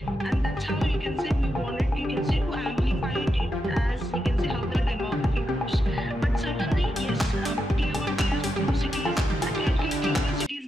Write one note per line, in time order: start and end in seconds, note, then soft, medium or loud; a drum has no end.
0.00 riser medium
0.08 0.15 G2 medium
0.08 0.15 G3 medium
0.08 0.16 A4 medium
0.08 low woodblock soft
0.20 0.27 G2 medium
0.20 0.27 G3 medium
0.20 0.28 G4 loud
0.32 0.39 G2 medium
0.32 0.39 G3 medium
0.32 0.40 G4 loud
0.32 kick loud
0.45 0.52 D3 medium
0.45 0.52 D4 medium
0.45 0.53 A4 medium
0.45 low woodblock medium
0.57 0.64 G2 medium
0.57 0.64 G3 medium
0.57 0.65 G4 loud
0.69 0.76 G2 medium
0.69 0.76 G3 medium
0.69 0.77 G4 loud
0.69 mid tom medium
0.81 0.88 D3 medium
0.81 0.88 D4 medium
0.81 0.90 A4 medium
0.81 kick loud
0.81 low woodblock soft
0.94 1.01 D#2 medium
0.94 1.01 D#3 medium
0.94 1.02 G4 loud
1.06 1.13 D#2 medium
1.06 1.13 D#3 medium
1.06 1.14 G4 loud
1.19 1.25 F3 medium
1.19 1.25 F4 medium
1.19 1.26 A4 medium
1.19 low woodblock soft
1.31 1.38 D#2 medium
1.31 1.38 D#3 medium
1.31 1.39 G4 loud
1.31 kick loud
1.43 1.50 D#2 medium
1.43 1.50 D#3 medium
1.43 1.51 G4 loud
1.43 mid tom medium
1.55 1.62 F3 medium
1.55 1.62 F4 medium
1.55 1.63 A4 medium
1.55 low woodblock soft
1.68 1.74 D#2 medium
1.68 1.75 D#3 medium
1.68 1.76 G4 loud
1.80 1.87 D#2 medium
1.80 1.87 D#3 medium
1.80 1.88 G4 loud
1.80 kick loud
1.92 2.69 D3 loud
1.92 2.69 D4 loud
1.92 2.00 A4 medium
1.92 low woodblock soft
2.04 2.13 G4 loud
2.17 2.25 G4 loud
2.17 mid tom medium
2.29 2.37 A4 medium
2.29 kick loud
2.29 low woodblock soft
2.42 2.49 G4 loud
2.54 2.62 G4 loud
2.66 2.74 A4 medium
2.66 low woodblock soft
2.78 2.85 F3 medium
2.78 2.85 F4 loud
2.78 2.86 G4 loud
2.78 kick loud
2.91 2.97 F2 medium
2.91 2.97 F3 medium
2.91 2.99 G4 loud
2.91 mid tom medium
3.03 3.10 F2 medium
3.03 3.10 F3 medium
3.03 3.11 A4 medium
3.03 low woodblock medium
3.15 3.22 D3 loud
3.15 3.22 D4 medium
3.15 3.23 G4 loud
3.27 3.34 F2 medium
3.27 3.34 F3 medium
3.27 3.36 G4 loud
3.27 kick loud
3.40 3.47 F2 medium
3.40 3.47 F3 medium
3.40 3.48 A4 medium
3.40 low woodblock soft
3.52 3.59 F3 loud
3.52 3.59 F4 medium
3.52 3.60 G4 loud
3.64 3.71 F2 medium
3.64 3.71 F3 medium
3.64 3.72 G4 loud
3.64 mid tom medium
3.77 3.84 F2 medium
3.77 3.84 F3 medium
3.77 3.85 A4 medium
3.77 kick loud
3.77 low woodblock medium
3.89 3.97 G4 loud
4.01 4.08 F2 medium
4.01 4.08 F3 medium
4.01 4.09 G4 loud
4.14 4.20 F2 medium
4.14 4.20 F3 medium
4.14 4.22 A4 medium
4.14 low woodblock soft
4.26 4.33 F2 medium
4.26 4.33 F3 medium
4.26 4.34 G4 loud
4.26 kick loud
4.38 4.45 F3 loud
4.38 4.45 F4 medium
4.38 4.46 G4 loud
4.38 mid tom medium
4.50 4.57 F2 medium
4.50 4.57 F3 medium
4.50 4.59 A4 medium
4.50 low woodblock medium
4.63 4.70 F2 medium
4.63 4.70 F3 medium
4.63 4.71 G4 loud
4.75 4.82 F3 medium
4.75 4.82 F4 medium
4.75 4.83 G4 loud
4.75 kick loud
4.87 4.94 A#2 medium
4.87 4.94 A#3 medium
4.87 4.95 A4 medium
4.87 low woodblock soft
4.99 5.07 A#2 medium
4.99 5.07 A#3 medium
4.99 5.08 G4 loud
5.12 5.19 D3 medium
5.12 5.19 D4 loud
5.12 5.20 G4 loud
5.12 mid tom medium
5.24 5.31 A#2 medium
5.24 5.31 A#3 medium
5.24 5.32 A4 medium
5.24 kick loud
5.24 low woodblock medium
5.37 5.43 A#2 medium
5.37 5.43 A#3 medium
5.37 5.44 G4 loud
5.49 5.56 C3 medium
5.49 5.56 C4 loud
5.49 5.57 G4 loud
5.61 5.68 A#2 medium
5.61 5.68 A#3 medium
5.61 5.69 A4 medium
5.61 low woodblock medium
5.73 5.80 A#2 medium
5.73 5.80 A#3 medium
5.73 5.81 G4 loud
5.73 kick loud
5.86 6.62 A#2 medium
5.86 6.62 A#3 loud
5.86 5.94 G4 loud
5.86 mid tom medium
5.98 6.03 D5 medium
5.98 low woodblock medium
6.10 6.15 D5 medium
6.22 6.34 A#4 medium
6.22 kick loud
6.35 6.43 D5 medium
6.35 low woodblock medium
6.47 6.55 D4 loud
6.60 6.67 G5 loud
6.60 mid tom medium
6.72 6.79 D3 medium
6.72 6.79 D4 loud
6.72 6.80 G4 loud
6.72 kick loud
6.84 6.91 G2 medium
6.84 6.91 G3 medium
6.84 6.92 A4 medium
6.84 low woodblock medium
6.96 7.03 G2 medium
6.96 7.03 G3 medium
6.96 7.04 G4 loud
6.96 open hi-hat loud
7.09 7.16 A#2 medium
7.09 7.15 A#3 medium
7.09 7.17 G4 loud
7.09 mid tom medium
7.21 7.28 G2 medium
7.21 7.28 G3 medium
7.21 7.29 A4 medium
7.21 kick loud
7.21 clap loud
7.21 low woodblock medium
7.33 7.40 G2 medium
7.33 7.40 G3 medium
7.33 7.41 G4 loud
7.45 7.52 D3 medium
7.45 7.52 D4 medium
7.45 7.54 G4 loud
7.45 open hi-hat medium
7.58 7.65 G2 medium
7.58 7.65 G3 medium
7.58 7.66 A4 medium
7.58 low woodblock medium
7.70 7.77 G2 medium
7.70 7.77 G3 medium
7.70 7.78 G4 loud
7.70 kick loud
7.82 7.90 G4 loud
7.82 mid tom medium
7.94 8.02 G2 medium
7.94 8.02 G3 medium
7.94 8.03 A4 medium
7.94 open hi-hat loud
7.94 low woodblock medium
8.07 8.14 G2 medium
8.07 8.14 G3 medium
8.07 8.15 G4 loud
8.19 8.26 G3 medium
8.19 8.27 G4 loud
8.19 kick loud
8.19 clap medium
8.32 8.38 D3 loud
8.32 8.38 D4 medium
8.32 8.40 A4 medium
8.32 low woodblock medium
8.44 8.51 G2 medium
8.44 8.51 G3 medium
8.44 8.52 G4 loud
8.44 open hi-hat loud
8.56 8.63 G2 medium
8.56 8.63 G3 medium
8.56 8.64 G4 loud
8.56 mid tom loud
8.68 8.75 D3 medium
8.68 8.75 D4 medium
8.68 8.76 A4 medium
8.68 kick loud
8.68 low woodblock medium
8.81 8.88 D#2 medium
8.81 8.88 D#3 medium
8.81 8.89 G4 loud
8.93 9.00 D#2 medium
8.93 9.00 D#3 medium
8.93 9.01 G4 loud
8.93 open hi-hat loud
9.05 9.12 F3 loud
9.05 9.12 F4 medium
9.05 9.13 A4 medium
9.05 low woodblock medium
9.17 9.25 D#2 medium
9.17 9.25 D#3 medium
9.17 9.26 G4 loud
9.17 kick loud
9.17 clap loud
9.30 9.37 D#2 medium
9.30 9.37 D#3 medium
9.30 9.38 G4 loud
9.30 mid tom medium
9.42 9.49 F3 medium
9.42 9.49 F4 loud
9.42 9.50 A4 medium
9.42 open hi-hat medium
9.42 low woodblock medium
9.55 9.61 D#2 medium
9.55 9.61 D#3 medium
9.55 9.63 G4 loud
9.67 9.74 D#2 medium
9.67 9.74 D#3 medium
9.67 9.75 G4 loud
9.67 kick loud
9.79 10.46 D3 loud
9.79 10.46 D4 loud
9.79 9.87 A4 medium
9.79 low woodblock medium
9.91 9.99 G4 loud
9.91 open hi-hat loud
10.04 10.12 G4 loud
10.04 mid tom medium
10.16 10.24 A4 medium
10.16 kick loud
10.16 clap loud
10.16 low woodblock medium
10.28 10.36 G4 loud
10.40 10.46 G4 loud
10.40 open hi-hat medium